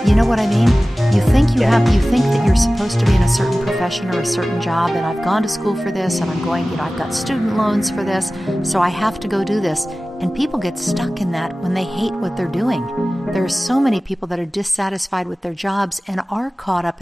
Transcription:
Already playing: supersaw synth D#3 C4 F4, synth pluck D#4 G4 C5
0.07 bass clarinet C3, flute G5, kick, shaker
0.23 closed hi-hat, shaker
0.37 flute F5, open hi-hat, shaker
0.52 bass clarinet A#2, closed hi-hat, shaker
0.67 bass clarinet C3, kick, snare, clap, shaker
0.82 closed hi-hat, shaker
0.97 bass clarinet A#2, flute D#5, open hi-hat, shaker
1.12 bass clarinet G#2, closed hi-hat, shaker
1.27 supersaw synth A#2 A#3 G#4, bass clarinet A#2, synth pluck A#3 C#4 F4 G#4 C#5, flute D#5, kick, shaker
1.42 closed hi-hat, shaker
1.57 bass clarinet A#2, open hi-hat, shaker
1.72 synth pluck A#3 C#4 F4 G#4 C#5, flute F5, closed hi-hat, shaker
1.87 kick, snare, clap, shaker
2.02 synth pluck A#3 C#4 F4 G#4 C#5, closed hi-hat, shaker
2.17 bass clarinet C#3, flute G#5, open hi-hat, shaker
2.32 closed hi-hat, shaker
2.47 bass clarinet A#3, kick, shaker
2.62 closed hi-hat, shaker
2.77 open hi-hat, shaker
2.92 bass clarinet A#2, closed hi-hat, shaker
3.07 bass clarinet A#2, flute A#5, kick, snare, clap, shaker
3.22 closed hi-hat, shaker
3.37 bass clarinet C3, open hi-hat, shaker
3.52 closed hi-hat, shaker
3.67 supersaw synth G#3 F4, synth pluck F4 G#4 C#5, flute D#5
4.12 synth pluck F4 G#4 C#5, flute F5
4.42 synth pluck F4 G#4 C#5
4.57 flute G#5
4.87 supersaw synth D#3 A#3 G4, synth pluck D#4 G4 A#4, flute G5
5.17 flute F5
5.77 flute D#5
6.07 synth pluck F3 G#3 C4 G4, supersaw synth F3 C4 F4, flute D#5, downlifter
6.52 flute F5
6.97 flute G5
7.57 synth pluck F3 G3 G#3 C4
7.87 flute G#5
8.47 synth pluck D#3 G3 C4 G4, supersaw synth D#3 C4, flute D#5
8.92 flute F5
9.37 flute G5
9.67 flute G5
9.97 flute F5
10.57 flute D#5
10.87 supersaw synth C#3 A#3 G#4, synth pluck F3 A#3 C#4 G#4, flute D#5
11.32 flute F5
11.77 flute G#5
12.67 flute A#5
12.97 synth pluck F3 A#3 C#4 G#4
13.27 synth pluck F3 G#3 C#4 G#4, supersaw synth F3 C#4, flute D#5
13.72 flute F5

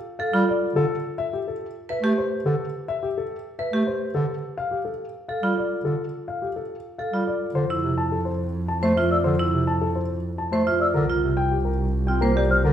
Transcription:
0.19 marimba A4, grand piano F5
0.34 bass clarinet G3, marimba F4
0.49 grand piano D5
0.75 bass clarinet D3, grand piano A4
1.18 grand piano E5
1.33 grand piano G4
1.48 grand piano A4
1.89 marimba B4, grand piano E5
2.03 bass clarinet A3, marimba G4
2.18 grand piano C5
2.45 bass clarinet D3, grand piano A4
2.88 grand piano E5
3.03 grand piano G4
3.18 grand piano A4
3.59 marimba B4, grand piano E5
3.73 bass clarinet A3, marimba G4
3.87 grand piano C5
4.15 bass clarinet D3, grand piano A4
4.58 grand piano F5
4.71 grand piano G4
4.85 grand piano A4
5.28 marimba A4, grand piano F5
5.43 bass clarinet G3, marimba F4
5.58 grand piano D5
5.85 bass clarinet D3, grand piano A4
6.28 grand piano F5
6.42 grand piano G4
6.56 grand piano A4
6.98 marimba A4, grand piano F5
7.13 bass clarinet G3, marimba F4
7.27 grand piano D5
7.55 double bass F2, bass clarinet D3, grand piano C5
7.70 marimba E4
7.83 bass clarinet C3
7.98 grand piano A5
8.12 grand piano A4
8.25 grand piano C5
8.68 grand piano A5
8.83 bass clarinet A3, grand piano C5, marimba C5
8.96 marimba F4, grand piano E5
9.10 grand piano D5, flute E6
9.24 bass clarinet D3, grand piano C5
9.39 marimba E4
9.54 bass clarinet C3
9.67 grand piano A5
9.81 grand piano A4
9.95 grand piano C5
10.38 grand piano A5
10.52 bass clarinet A3, grand piano C5, marimba C5
10.66 marimba F4, grand piano E5
10.80 grand piano D5, flute E6
10.94 double bass C2, bass clarinet D3, grand piano A#4
11.10 marimba F4
11.23 bass clarinet C3
11.37 grand piano G5
11.52 grand piano G4
11.65 grand piano A#4
12.07 bass clarinet C4, marimba F4, grand piano G5
12.21 bass clarinet A#3, grand piano A#4, marimba C5
12.36 marimba G4, grand piano D5
12.50 grand piano C5, flute F6
12.64 bass clarinet D3, grand piano A#4

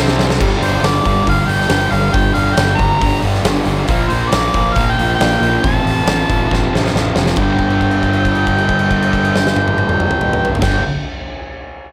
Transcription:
Already playing: picked electric bass C2, distorted electric guitar C3 G3 C4
0.08 snare
0.19 snare
0.30 snare
0.37 picked electric bass G1, distorted electric guitar G2 D3, kick, crash
0.42 distorted electric guitar G3
0.58 picked electric bass G1, distorted electric guitar G3, harmonica C5
0.62 distorted electric guitar D3, open hi-hat
0.81 picked electric bass G1, distorted electric guitar G2 D3, snare, open hi-hat
0.85 distorted electric guitar G3, harmonica D5
1.02 picked electric bass G1, distorted electric guitar G3, kick, open hi-hat
1.07 distorted electric guitar D3
1.23 picked electric bass G1, distorted electric guitar G2 D3, kick, open hi-hat
1.28 distorted electric guitar G3, harmonica F5
1.41 distorted electric guitar G3, harmonica F5
1.47 picked electric bass G1, distorted electric guitar G2 D3, harmonica G5, open hi-hat
1.61 snare
1.67 picked electric bass G1, distorted electric guitar G2 D3, snare, open hi-hat
1.72 distorted electric guitar G3
1.89 picked electric bass G1, distorted electric guitar G3, harmonica F5, open hi-hat
1.94 distorted electric guitar D3
2.10 distorted electric guitar G2 D3, harmonica G5, open hi-hat
2.14 picked electric bass G1, distorted electric guitar G3, kick
2.33 picked electric bass G1, distorted electric guitar G3, harmonica F5, open hi-hat
2.38 distorted electric guitar D3
2.54 picked electric bass G1, distorted electric guitar G2 D3, harmonica G5, snare, open hi-hat
2.60 distorted electric guitar G3
2.77 picked electric bass G1, distorted electric guitar G3, harmonica A#5, kick, open hi-hat
2.82 distorted electric guitar D3
3.00 picked electric bass G1, distorted electric guitar G2 D3, kick, open hi-hat
3.04 distorted electric guitar G3
3.20 picked electric bass G1, distorted electric guitar D3 G3, open hi-hat
3.25 distorted electric guitar G2
3.34 snare
3.43 picked electric bass G1, distorted electric guitar G2 D3, snare, open hi-hat
3.47 distorted electric guitar G3
3.64 picked electric bass G1, distorted electric guitar G3, open hi-hat
3.69 distorted electric guitar D3
3.85 picked electric bass A#1, distorted electric guitar A#2 F3, kick, open hi-hat
3.91 distorted electric guitar A#3
4.08 picked electric bass A#1, distorted electric guitar A#3, harmonica C5, open hi-hat
4.13 distorted electric guitar F3
4.30 picked electric bass A#1, distorted electric guitar A#2 F3, harmonica D5, snare, open hi-hat
4.35 distorted electric guitar A#3
4.53 picked electric bass A#1, distorted electric guitar A#3, kick, open hi-hat
4.59 distorted electric guitar F3
4.73 picked electric bass A#1, distorted electric guitar A#2, harmonica F5, kick, open hi-hat
4.78 distorted electric guitar F3 A#3
4.91 harmonica G5
4.98 picked electric bass A#1, distorted electric guitar F3 A#3, open hi-hat
5.03 distorted electric guitar A#2
5.15 distorted electric guitar A#2, harmonica G5
5.20 picked electric bass A#1, distorted electric guitar F3 A#3, snare, open hi-hat
5.41 picked electric bass A#1, distorted electric guitar A#3, open hi-hat
5.45 distorted electric guitar F3
5.59 distorted electric guitar F2, harmonica A5
5.64 picked electric bass A1, distorted electric guitar C3 F3, kick, open hi-hat
5.84 picked electric bass A1, distorted electric guitar F3, open hi-hat
5.89 distorted electric guitar C3
6.05 picked electric bass A1, distorted electric guitar F2 C3, snare, open hi-hat
6.10 distorted electric guitar F3
6.26 picked electric bass A1, distorted electric guitar F3, kick, open hi-hat
6.32 distorted electric guitar C3
6.49 picked electric bass A1, distorted electric guitar F2 C3, kick
6.53 distorted electric guitar F3, snare
6.72 picked electric bass A1, distorted electric guitar C3 F3, snare
6.76 distorted electric guitar F2
6.86 snare
6.93 picked electric bass A1, distorted electric guitar F2 C3, snare
6.98 distorted electric guitar F3
7.14 picked electric bass F1, distorted electric guitar F3, snare
7.19 distorted electric guitar C3
7.26 snare
7.36 picked electric bass G1, distorted electric guitar G2 D3, harmonica G5, kick, crash
7.40 distorted electric guitar G3
7.58 kick, crash
7.70 crash
7.81 kick, crash
7.91 crash
8.03 kick, crash
8.13 crash
8.25 kick, crash
8.35 crash
8.47 kick, crash
8.58 crash
8.69 kick, crash
8.79 crash
8.90 kick, crash
9.02 crash
9.13 kick, crash
9.25 crash
9.36 snare
9.47 snare
9.56 high tom
9.68 high tom
9.78 high tom
9.89 mid tom
10.00 mid tom
10.11 mid tom
10.21 mid tom
10.33 mid tom
10.45 floor tom
10.55 floor tom
10.61 picked electric bass G1, distorted electric guitar G2 D3 G3, harmonica G5, kick, snare, crash

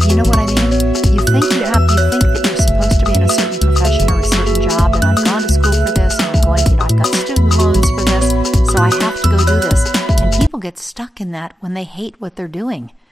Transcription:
Already playing: fm bass E2, ambient pad F#4 B4 E5, analog synth pad E5
0.01 high woodblock, shekere
0.09 tine electric piano B3 F#4 C#5, closed hi-hat, shekere
0.25 fm bass A1, closed hi-hat, shekere
0.33 synth bell C#6, kick, closed hi-hat
0.47 cross-stick, shekere
0.57 snare, closed hi-hat, shekere
0.71 tine electric piano B3 F#4 C#5, shekere
0.80 closed hi-hat
0.95 cross-stick, shekere
1.04 fm bass A1, kick, closed hi-hat, shekere
1.18 cross-stick, high woodblock, shekere
1.27 fm bass A2, synth bell F#6, closed hi-hat
1.42 tine electric piano B3 F#4 C#5, synth bell F#6, closed hi-hat, high woodblock, shekere
1.50 snare, closed hi-hat, shekere
1.65 shekere
1.74 fm bass E2, synth bell E6, closed hi-hat
1.89 synth bell E6, high woodblock, shekere
1.97 tine electric piano B3 F#4 C#5, synth bell F#6, closed hi-hat, shekere
2.12 synth bell F#6, closed hi-hat, shekere
2.21 fm bass A1, kick, closed hi-hat
2.35 cross-stick, shekere
2.44 snare, closed hi-hat, shekere
2.59 tine electric piano A3 G#4 E5, kick, shekere
2.68 fm bass F#1, closed hi-hat
2.82 cross-stick, shekere
2.91 fm bass F#1, kick, closed hi-hat, shekere
3.06 cross-stick, high woodblock, shekere
3.15 fm bass F#2, closed hi-hat
3.29 tine electric piano A3 G#4 E5, closed hi-hat, high woodblock, shekere
3.38 snare, closed hi-hat, shekere
3.52 shekere
3.61 fm bass C#2, closed hi-hat
3.76 high woodblock, shekere
3.85 tine electric piano A3 G#4 E5, closed hi-hat, shekere
3.99 fm bass F#1, closed hi-hat, shekere
4.08 synth bell C#6, kick, closed hi-hat
4.23 cross-stick, shekere
4.32 snare, closed hi-hat, shekere
4.46 tine electric piano A3 G#4 E5, shekere
4.55 closed hi-hat
4.70 cross-stick, shekere
4.78 fm bass F#1, kick, closed hi-hat, shekere
4.93 cross-stick, high woodblock, shekere
5.02 fm bass F#2, synth bell F#6, closed hi-hat
5.17 tine electric piano A3 G#4 E5, synth bell F#6, closed hi-hat, high woodblock, shekere
5.25 snare, closed hi-hat, shekere
5.39 shekere
5.49 fm bass C#2, closed hi-hat
5.64 synth bell F#6, high woodblock, shekere
5.72 tine electric piano A3 G#4 E5, closed hi-hat, shekere
5.87 closed hi-hat, shekere
5.96 fm bass F#1, kick, closed hi-hat
6.10 cross-stick, shekere
6.19 snare, closed hi-hat, shekere
6.34 tine electric piano A3 G#4 E5, kick, shekere
6.43 fm bass C#2, closed hi-hat
6.57 cross-stick, shekere
6.66 fm bass A1, analog synth pad B5, kick, closed hi-hat, shekere
6.80 cross-stick, high woodblock, shekere
6.89 fm bass A2, closed hi-hat
7.04 tine electric piano B3 F#4 C#5, closed hi-hat, high woodblock, shekere
7.13 snare, closed hi-hat, shekere
7.28 shekere
7.36 fm bass E2, closed hi-hat
7.51 high woodblock, shekere
7.59 tine electric piano B3 F#4 C#5, closed hi-hat, shekere
7.74 fm bass A1, closed hi-hat, shekere
7.83 synth bell C#6, kick, closed hi-hat
7.98 cross-stick, shekere
8.07 snare, closed hi-hat, shekere
8.21 tine electric piano B3 F#4 C#5, shekere
8.30 closed hi-hat
8.45 cross-stick, shekere
8.54 fm bass A1, kick, closed hi-hat, shekere
8.68 cross-stick, high woodblock, shekere
8.77 fm bass A2, synth bell F#6, closed hi-hat
8.91 tine electric piano B3 F#4 C#5, synth bell F#6, closed hi-hat, high woodblock, shekere
9.00 snare, closed hi-hat, shekere
9.16 shekere
9.24 fm bass E2, synth bell E6, closed hi-hat
9.38 synth bell E6, high woodblock, shekere
9.47 tine electric piano B3 F#4 C#5, synth bell F#6, closed hi-hat, shekere
9.62 synth bell F#6, closed hi-hat, shekere
9.71 fm bass A1, kick, closed hi-hat
9.85 cross-stick, shekere
9.94 snare, closed hi-hat, shekere
10.09 tine electric piano A3 G#4 E5, kick, shekere
10.18 fm bass F#1, closed hi-hat
10.32 cross-stick, shekere
10.41 fm bass F#1, kick, closed hi-hat, shekere

